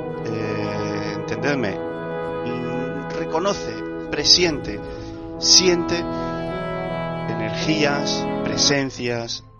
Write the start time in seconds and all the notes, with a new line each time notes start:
0.02 E2 D#3 B3 G#4 B4
1.39 E3 B3 G#4 B4
1.83 C#4
2.28 B3
2.73 C#4
3.18 B3
3.62 E4
4.04 D#4
4.48 C#4
4.92 E3
5.36 E2 B2 E4
6.52 F#3
6.90 E3
7.65 B2 G#3 C#4 E4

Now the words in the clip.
eh, entendedme, reconoce, presiente, siente energías, presencias,